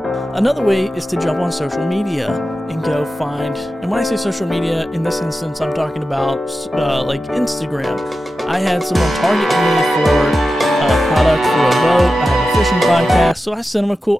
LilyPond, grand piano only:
<<
  \new Staff \with { instrumentName = "Grand piano" } { \time 4/4 \key d \mixolydian \tempo 4 = 108 << { <a' fis''>16 r2. r8. | r1 | r1 | r2. d''8 <fis' fis''>8~ |
<fis' fis''>4 <fis' fis''>8 <fis' fis''>8 <d' d''>4 <d' d''>8 <c' c''>8 | <d' d''>8 <a' a''>4. r4 d''8 <fis' fis''>8 | } \\ { <c' e' g' c''>4 <c' e' g' c''>4 <c' d' e' g' a'>4 <c' e' g' c''>4 | <c' e' a' c''>4 <c' e' a' b'>4 <c' e' a' c''>4 <c' e' a' c''>4 | <d' fis' a' d''>4 <d' fis' a' b'>4 <d' fis' a' d''>4 <d' fis' a' c''>4 | <d' fis' a' d''>4 <d' fis' a' d''>4 <d' fis' a' b'>4 <d' fis' a'>4 |
r1 | r1 | } >> }
  \new Staff \with { instrumentName = "Grand piano" } { \clef bass \time 4/4 \key d \mixolydian <c, c>1 | <a,, a,>1 | <d, d>1 | <d, d>1 |
<fis a d'>4. r2 r8 | r8 <fis b d'>4. r4 <fis b d'>8 <g a b>8 | }
>>